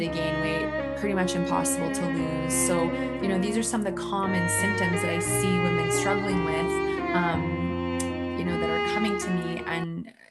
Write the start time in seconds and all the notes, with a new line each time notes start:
0.06 C#2 D#4
0.43 G#3
0.78 C#4
1.13 C#4 F4
1.49 C4
1.84 G#3
2.17 C#2 C4
2.52 F3
2.87 C#4
3.21 A#3 F4
3.54 A#3
3.88 F3
4.23 G#1 A#4
4.58 F#3
4.91 D#4 G#4
5.25 B1 G#4
5.59 F#3
5.94 D4 F#4
6.28 D2 G4
6.62 F3
6.98 C4 E4 F4
7.33 F2 C4
7.70 F3
8.09 C4 D#4
8.46 D#2 G#4
8.85 F3
9.21 D#4 F#4
9.58 A#3 F#4